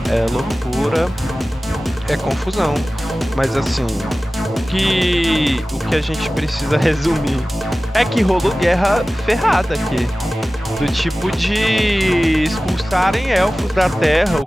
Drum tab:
RD |x-x-x-x-x-x-x-x-|x-x-x-x-x-x-x-x-|x-x-x-x-x-x-x-x-|x-x-x-x-x-x-x-x-|
HH |xxoxxxoxxxoxxxox|xxoxxxoxxxoxxxox|xxoxxxoxxxoxxxox|xxoxxxoxxxoxxxox|
SD |or-ror-ror-ror-r|or-ror-ror-ror-r|or-ror-ror-ror-r|or-ror-ror-ror-r|
BD |o---o---o---o---|o---o---o---o---|o---o---o---o---|o---o---o---o---|

RD |x-x-x-x-x-x-x-x-|x-x-x-x-x-x-x-x-|x-x-x-x-x-x-x-x-|x-x-x-x-x-x-x-x-|
HH |xxoxxxoxxxoxxxox|xxoxxxoxxxoxxxox|xxoxxxoxxxoxxxox|xxoxxxoxxxoxxxox|
SD |or-ror-ror-ror-r|or-ror-ror-ror-r|or-ror-ror-ror-r|or-ror-ror-ror-r|
BD |o---o---o---o---|o---o---o---o---|o---o---o---o---|o---o---o---o---|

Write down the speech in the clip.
É loucura é confusão. Mas assim, o que o que a gente precisa resumir é que rolou guerra ferrada aqui. Do tipo de expulsarem elfos da Terra. O